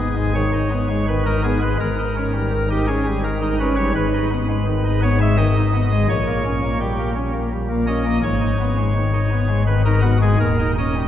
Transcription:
Already playing: G#1 G#2 B3 G#4
0.16 G#3
0.34 D#3 C#5
0.53 D#4
0.71 B3
0.90 G#3
1.08 D#3 B4
1.26 D#4 A#4
1.43 B3 G#4
1.61 G#3 B4
1.80 G#1 G#2 A#4
1.99 D#4
2.16 C#4
2.34 G3
2.52 D#3
2.70 D#4 G4
2.87 C#4 G#4
3.06 G3
3.23 D#3 A#4
3.42 D#4
3.60 C#4 B4
3.76 G3 C#5
3.95 G#1 G#2 B4
4.14 D#4
4.31 B3
4.48 G#3
4.67 D#3
4.85 D#4
5.03 B3 C#5
5.21 G#3 E5
5.38 D#3 D#5
5.57 D#4
5.74 B3
5.92 G#3
6.09 A#1 A#2 C#5
6.27 A#3
6.45 C#4
6.63 A#3
6.80 G3 G4
6.99 A#3
7.15 C#4
7.33 A#3
7.51 G3
7.69 A#3
7.87 C#4 D#5
8.06 A#3
8.23 G#1 G#2 C#5
8.41 D#4
8.60 B3
8.77 G#3
8.97 D#3
9.14 D#4
9.32 B3
9.48 G#3
9.67 D#3 B4
9.85 D#4 A#4
10.02 B3 F#4
10.22 G#3 G#4
10.40 D#1 D#2 A#4
10.59 D#4
10.78 C#4 D#5
10.96 G3

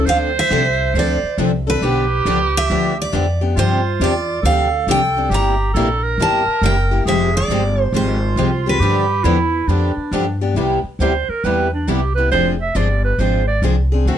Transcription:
0.06 D2 D3 F3 C4 D4 A4 C5 F5
0.39 E5
0.51 C2 D3 F3 C4 D4 A4
0.94 D2 D3 F3 C4 D4 A4
0.99 D5
1.23 muted upright bass stroke
1.38 C2 D3 F3 C4 D4 A4
1.67 C4 D4 A4 B4
1.81 B1 D3 F3 B3 D4 G4
2.25 C#2 D3 F3 B3 D4 G4
2.57 E5
2.70 D2 D3 F3 B3 D4 G4
3.02 D5
3.12 F2 D3 F3 B3 D4 G4
3.41 B3 D4 G4
3.55 G2 C3 F3 C4 D4 F4 G4 C5
4.00 E2 C3 F3 C4 D4 G4 D5
4.42 D2 C3 F3 C4 D4 G4 A4 F5
4.87 C2 C3 F3 C4 D4 G4
4.91 G5
5.17 C4 D4 G4
5.30 G1 C3 G3 A#3 E4 G4
5.34 A#5
5.74 A#1 C3 G3 A#3 E4 G4 A4
6.03 A#4
6.18 G1 C3 G3 A#3 E4 G4
6.22 A5
6.46 muted upright bass stroke
6.62 F#1 C3 G3 A#3 E4 G4
6.66 G5
6.91 A#3 E4 G4
7.05 F1 F3 G#3 C4 G4 G#4 E5
7.37 D5
7.48 G1 F3 G#3 C4 G4
7.82 C5
7.93 G#1 F3 G#3 C4 F4 G4 C5
8.36 C2 F3 G#3 C4 G4
8.66 G#3 C4 G4 B4
8.79 G2 D3 F3 B3 D4 G4
9.24 E2 D3 F3 B3 D4 E4 G4
9.67 F2 D3 F3 B3 D4 G4
9.97 muted upright bass stroke
10.11 G2 D3 F3 B3 D4 G4
10.41 B3 D4 G4
10.55 C2 C3 G3 B3 E4 G4
10.83 muted upright bass stroke
10.99 D2 C3 G3 B3 E4 G4 C5
11.29 A#4, muted upright bass stroke
11.44 E2 C3 G3 B3 E4 G4 B4
11.73 D4
11.88 C2 C3 G3 B3 E4 G4
12.15 B3 E4 G4 B4
12.31 F1 F3 G#3 C4 D4 F4 G#4 C5
12.61 E5
12.75 G1 F3 G#3 C4 D4 F4 G#4 C5 D5
13.04 B4
13.18 G#1 F3 G#3 C4 D4 F4 G#4 C5
13.47 D5
13.62 C2 F3 G#3 C4 D4 F4 G#4 C5
13.92 C4 D4 G#4
14.05 D2 D3 A3 C4 F#4 A4

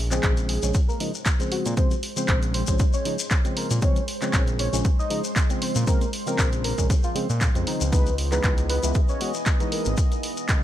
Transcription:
Already playing: A#1 G#3 C5
0.11 C#3 F3 G#3 C4 G#4, clap, closed hi-hat, shekere
0.23 A#1, kick, clap, closed hi-hat, shekere
0.37 closed hi-hat, shekere
0.49 G#4, open hi-hat
0.62 A#1 C#3 F3 G#3 C#4, closed hi-hat, shekere
0.74 kick, closed hi-hat, shekere
0.88 A#4, shekere
1.00 C#3 F3 G#3 D#4, open hi-hat
1.14 shekere
1.26 kick, clap, closed hi-hat, shekere
1.39 C#3 F3 G#3 C4, closed hi-hat, shekere
1.52 F#4, open hi-hat
1.66 A#2, closed hi-hat, shekere
1.77 C#3 F3 G#3 C4 C5, kick, closed hi-hat, shekere
1.91 closed hi-hat, shekere
2.03 open hi-hat
2.16 C#3 F3 G#3 C4 C5, closed hi-hat, shekere
2.28 A#1, kick, clap, closed hi-hat, shekere
2.42 closed hi-hat, shekere
2.54 C5, open hi-hat
2.67 A#1 C#3 F3 G#3 C#4, kick, closed hi-hat, shekere
2.79 kick, closed hi-hat, shekere
2.93 C#5, shekere
3.05 C#3 F3 G#3 D#4, open hi-hat
3.19 shekere
3.31 kick, clap, closed hi-hat, shekere
3.44 C#3 F3 G#3 C4, closed hi-hat, shekere
3.57 A#4, open hi-hat
3.71 A#2, closed hi-hat, shekere
3.82 C#3 F3 G#3 C4 C#5, kick, closed hi-hat, shekere
3.96 closed hi-hat, shekere
4.08 open hi-hat
4.21 C#3 F3 G#3 C4 C#5, clap, closed hi-hat, shekere
4.33 A#1, kick, clap, closed hi-hat, shekere
4.47 closed hi-hat, shekere
4.59 C#5, open hi-hat
4.72 A#1 C#3 F3 G#3 C#4, closed hi-hat, shekere
4.85 kick, closed hi-hat, shekere
4.99 D#5, shekere
5.10 C#3 F3 G#3 D#4, open hi-hat
5.24 shekere
5.36 kick, clap, closed hi-hat, shekere
5.49 C#3 F3 G#3 C4, closed hi-hat, shekere
5.62 C5, open hi-hat
5.75 A#2, closed hi-hat, shekere
5.87 C#3 F3 G#3 C4 A#4, kick, closed hi-hat, shekere
6.01 closed hi-hat, shekere
6.13 open hi-hat
6.26 C#3 F3 G#3 C4 A#4, closed hi-hat, shekere
6.39 A#1, kick, clap, closed hi-hat, shekere
6.52 closed hi-hat, shekere
6.64 A#4, open hi-hat
6.78 A#1 C#3 F3 G#3 C#4, kick, closed hi-hat, shekere
6.90 kick, closed hi-hat, shekere
7.03 F4, shekere
7.15 C#3 F3 G#3 C4, open hi-hat
7.30 A#2, shekere
7.41 kick, clap, closed hi-hat, shekere
7.55 F2 C#3 F3 G#3 C4, closed hi-hat, shekere
7.67 D#4, open hi-hat
7.81 C#2, closed hi-hat, shekere
7.92 E3 G#3 B3 D#4 B4 D#5, kick, closed hi-hat, shekere
8.07 closed hi-hat, shekere
8.18 open hi-hat
8.31 E3 G#3 B3 D#4 B4, clap, closed hi-hat, shekere
8.44 C#2, kick, clap, closed hi-hat, shekere
8.58 closed hi-hat, shekere
8.70 B4, open hi-hat
8.83 C#2 E3 G#3 B3 E4, closed hi-hat, shekere
8.94 kick, closed hi-hat, shekere
9.09 C#5, shekere
9.20 E3 G#3 B3 F#4, open hi-hat
9.34 shekere
9.46 kick, clap, closed hi-hat, shekere
9.60 E3 G#3 B3 D#4, closed hi-hat, shekere
9.72 A#4, open hi-hat
9.85 G#1, closed hi-hat, shekere
9.97 kick, closed hi-hat, shekere
10.12 closed hi-hat, shekere
10.23 open hi-hat
10.37 closed hi-hat, shekere
10.49 C#2, kick, clap, closed hi-hat, shekere

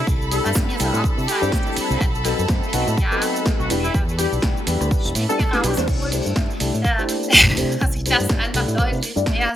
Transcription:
Already playing: A4 B5
0.07 C2, kick, shaker
0.22 shaker
0.31 G3 C4 D4 E4 A4, open hi-hat, shaker
0.45 G2, shaker
0.55 G2 G3 C4 D4 E4 A4, kick, snare, shaker
0.70 shaker
0.79 C2 G3 C4 D4 E4 G4, open hi-hat, shaker
0.93 A2, shaker
1.04 G3 C4 D4 E4 A4, kick, shaker
1.18 C3, shaker
1.28 G4, open hi-hat, shaker
1.41 G2 G3 C4 D4 E4 C5, shaker
1.52 kick, snare, shaker
1.67 shaker
1.77 muted fingered electric bass stroke, open hi-hat, shaker
1.90 C2, shaker
2.01 B1, kick, shaker
2.15 shaker
2.24 F#3 B3 C4 D#4 A4, open hi-hat, shaker
2.39 F#2, shaker
2.48 F#2 F#3 B3 C4 D#4 C5, kick, snare, shaker
2.63 shaker
2.73 B1 F#3 B3 C4 D#4 F#4, open hi-hat, shaker
2.87 A2, shaker
2.98 kick, shaker
3.11 F#3 B3 C4 D#4 A4, shaker
3.22 open hi-hat, shaker
3.36 shaker
3.45 F#3 B3 C4 D#4 A4, kick, snare, shaker
3.60 B1 F#4, shaker
3.70 E1 G3 B3 D4 E4 G4, open hi-hat, shaker
3.84 E4, shaker
3.94 E2, kick, shaker
4.09 shaker
4.18 G3 B3 D4 E4 G4, open hi-hat, shaker
4.32 B1, shaker
4.42 B1 G3 B3 D4 E4 G4, kick, snare, shaker
4.57 shaker
4.66 E2 G3 B3 D4 E4 G4, open hi-hat, shaker
4.81 D2, shaker
4.91 G3 B3 D4 E4 G4, kick, shaker
5.05 E1, shaker
5.15 A2, open hi-hat, shaker
5.29 G3 B3 D4 E4 G4 A4, shaker
5.39 kick, snare, shaker
5.53 G3 B3 D4 E4 B4, snare, shaker
5.63 B1 G3 B3 D4 E4 G4, open hi-hat, shaker
5.77 E2 G3 C4 D4 E4 C5, snare, shaker
5.88 C2, kick, crash, shaker
6.02 shaker
6.11 A3 D4 E4 G4 C5, open hi-hat, shaker
6.26 G2, shaker
6.36 G2 A3 E4 G4 E5, kick, snare, shaker
6.51 shaker
6.60 C2 A3 D4 E4 G4 A4, open hi-hat, shaker
6.74 A2, shaker
6.84 kick, shaker
6.98 A3 D4 E4 G4 C5, shaker
7.09 open hi-hat, shaker
7.23 shaker
7.33 kick, snare, shaker
7.47 C2, shaker
7.57 C3 A3 D4 E4 G4 C5, open hi-hat, shaker
7.72 shaker
7.81 C2, kick, shaker
7.96 shaker
8.05 A3 D4 E4 G4 C5, open hi-hat, shaker
8.19 G2, shaker
8.29 G2 G4, kick, snare, shaker
8.44 shaker
8.54 C2 A3 D4 E4 G4 A4, open hi-hat, shaker
8.67 A2, shaker
8.78 E4 C5, kick, shaker
8.92 C3, shaker
9.03 open hi-hat, shaker
9.15 G2 A3 D4 E4 G4 D5, shaker
9.26 kick, snare, shaker
9.41 shaker

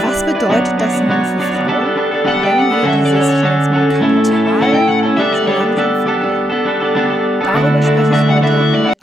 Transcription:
Already playing: G3
0.06 D4 E4 B4
0.35 D4 E4 B4
0.49 B2 F#3 B3 D4 F#4 C#5
0.78 B3 D4 F#4 C#5
0.93 B3 D4 F#4 C#5
1.08 B2 F#3 B3 D4 F#4 C#5
1.38 B3 D4 F#4 C#5
1.52 B3 D4 F#4 C#5
1.67 G3 B3 D4 A4
1.81 B3 D4 A4
1.96 G3 B3 D4 A4
2.11 B3 D4 A4
2.24 G3 B3 D4 A4 F#5
2.39 B3 D4 A4
2.44 G5
2.59 F#5
2.70 B3 D4 A4
2.83 D3 C#4 F#4 A4
2.88 E5
3.05 D5
3.13 D3 C#4 F#4 A4
3.21 C#5
3.29 C#4 F#4 A4
3.43 D3 C#4 F#4 A4
3.72 D3 C#4 F#4 A4
3.87 C#4 F#4 A4
4.01 A2 A3 C#4 E4 A4
4.16 C#4 E4 A4
4.31 A3 C#4 E4 A4
4.45 C#4 E4 A4
4.60 A2 A3 C#4 E4 A4 F#5
4.74 E4 A4 G5
4.78 C#4
4.89 F#5
5.03 C#4 E4 A4
5.17 G3 B3 D4 A4 E5
5.32 D5
5.47 G3 B3 D4 A4 C#5
5.61 B3 D4 A4
5.77 G3 B3 D4 A4
6.06 G3 B3 D4 A4
6.21 B3 D4 A4
6.50 B3 D4 A4
6.65 G3 B3 D4 A4
6.80 B3 D4 A4
6.95 G3 B3 D4 A4
7.10 B3 D4 A4
7.41 B3 D4 A4
7.54 D3 A3 D4 E4 F#4
7.84 A3 D4 E4 F#4
7.98 D4 E4 F#4
8.11 D3 A3 D4 E4 F#4 E5
8.30 F#5
8.41 A3 D4 E4 F#4 E5
8.57 D4 E4 F#4
8.74 D5
8.85 D4 E4 F#4
8.89 F#5

